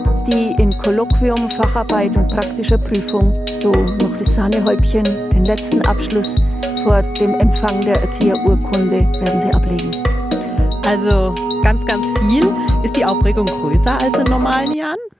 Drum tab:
HH |--x---x---xx--x-|--x---x---xx--x-|--x---x---xx--x-|--x---x---xx--x-|
CB |--x---x---------|--x-------------|--x---x---------|--x-------------|
CL |--x--x--x--x--x-|-x--x--x--x--x--|x--x--x--x--x--x|x--x--x--x--x--x|
SD |------------r---|------------r---|------------r---|------------r---|
BD |o---o---o---o---|o---o---o---o---|o---o---o---o---|o---o---o---o---|

HH |--x---x---xx--x-|--x---x---xx--x-|--x---x---xx--x-|
CB |--x---x---------|--x-------------|--x---x----x----|
CL |--x--x--x--x--x-|-x--x--x--x--x--|x--x--x--x--x--x|
SD |------------r---|------------r---|------------r---|
BD |o---o---o---o---|o---o---o---o---|o---o---o---o---|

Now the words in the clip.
die in Kolloquium, Facharbeit und praktischer Prüfung so noch das Sahnehäubchen, den letzten Abschluss vor dem Empfang der Erzieherurkunde werden sie ablegen. Also ganz, ganz viel. Ist die Aufregung größer als in normalen Jahren?